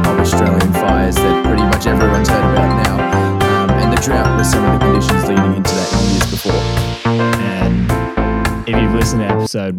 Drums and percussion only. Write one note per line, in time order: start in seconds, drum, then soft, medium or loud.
0.04 cajon bass loud
0.32 cajon slap soft
0.47 cajon slap medium
0.60 cajon bass loud
0.60 cajon slap loud
0.74 cajon slap soft
0.88 cajon slap soft
1.02 cajon slap soft
1.16 cajon bass loud
1.44 cajon slap soft
1.59 cajon slap soft
1.73 cajon bass loud
1.73 cajon slap loud
1.87 cajon slap soft
2.15 cajon slap soft
2.28 cajon bass loud
2.56 cajon slap soft
2.71 cajon slap soft
2.85 cajon bass loud
2.85 cajon slap loud
2.99 cajon slap soft
3.13 cajon slap soft
3.27 cajon slap soft
3.41 cajon bass loud
3.55 cajon slap soft
3.69 cajon slap soft
3.83 cajon slap soft
3.97 cajon bass loud
3.97 cajon slap loud
4.11 cajon slap soft
4.25 cajon slap soft
4.39 cajon slap soft
4.53 cajon bass loud
4.81 cajon slap soft
4.95 cajon slap medium
5.09 cajon bass loud
5.09 cajon slap loud
5.23 cajon slap soft
5.37 cajon slap soft
5.51 cajon slap soft
5.65 cajon bass loud
6.21 cajon bass loud
6.21 cajon slap loud
6.77 cajon bass loud
7.33 cajon bass loud
7.33 cajon slap loud
7.89 cajon bass loud
8.45 cajon bass loud
8.45 cajon slap loud
9.01 cajon bass loud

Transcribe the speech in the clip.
of Australian fires that pretty much everyone's heard about now. Um, and the drought was some of the conditions leading into that in the years before. And if you've listened to episode